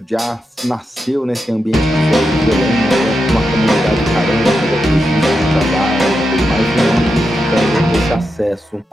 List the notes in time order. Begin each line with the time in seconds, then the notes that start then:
0.18 closed hi-hat
0.57 closed hi-hat
0.96 closed hi-hat
1.35 closed hi-hat
1.73 D#2 D#3 A#3 D#4, kick, crash
1.93 D#2 D#3 A#3 D#4
2.13 D#2 D#3 A#3 D#4, snare, crash
2.32 D2 D#3 A#3 D#4, kick
2.42 kick
2.52 C2 C3 G3 C4, kick, crash
2.71 C2 C3 G3 C4
2.90 C2 C3 G3 C4, snare, crash
3.09 C#2 C3 G3 C4
3.29 D2 A#2 F3 A#3, kick, crash
3.48 D2 A#2 F3 A#3
3.67 D2 A#2 F3 A#3, snare, crash
3.87 D2 A#2 F3 A#3, kick
3.97 kick
4.06 A1 A#2 F3 A#3, kick, crash
4.26 D2 A#2 F3 A#3
4.45 D2 A#2 F3 A#3, snare, crash
4.64 D2 A#2 F3 A#3
4.84 D#2 D#3 A#3 D#4, kick, crash
5.03 D#2 D#3 A#3 D#4
5.22 D#2 D#3 A#3 D#4, snare, crash
5.41 D#2 D#3 A#3 D#4, kick
5.51 kick
5.60 C2 C3 G3 C4, kick, crash
5.80 C2 C3 G3 C4
5.99 C2 C3 G3 C4, snare, crash
6.18 C2 C3 G3 C4
6.38 D2 A#2 F3 A#3, kick, crash
6.57 D2 A#2 F3 A#3
6.76 D2 A#2 F3 A#3, snare, crash
6.96 D2 A#2 F3 A#3, kick
7.06 kick
7.16 A1 A#2 F3 A#3, kick, crash
7.35 D2 A#2 F3 A#3
7.54 D2 A#2 F3 A#3, snare
7.74 A1 A#2 F3 A#3, floor tom
7.94 A#1 A#2 F3 A#3, kick, crash